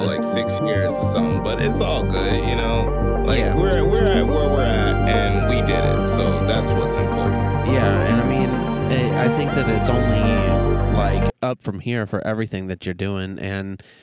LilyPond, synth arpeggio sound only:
\new Staff \with { instrumentName = "Synth arpeggio sound" } { \clef bass \time 4/4 \key g \minor \tempo 4 = 106 g,16 bes16 g,16 g,16 d16 g,16 d16 g,16 bes16 g,16 g,16 d16 g,16 d16 g,16 bes16 | g,16 g,16 d16 g,16 d16 g,16 bes16 g,16 g,16 d16 g,16 d16 g,16 bes16 g,16 g,16 | d16 g,16 d16 g,16 bes16 g,16 g,16 d16 g,16 d16 g,16 bes16 g,16 g,16 d16 g,16 | d16 g,16 bes16 g,16 g,16 d16 g,16 d16 g,16 bes16 g,16 g16 f16 bes16 g,16 g,16 |
g,16 bes16 g,16 g,16 d16 g,16 d16 g,16 bes16 g,16 g,16 d16 g,16 d16 g,16 bes16 | }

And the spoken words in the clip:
know, like six years or something. But it's all good, you know. Like yeah. we're we're at where we're at, and we did it. So that's what's important. Yeah, and I mean, I think that it's only like up from here for everything that you're doing, and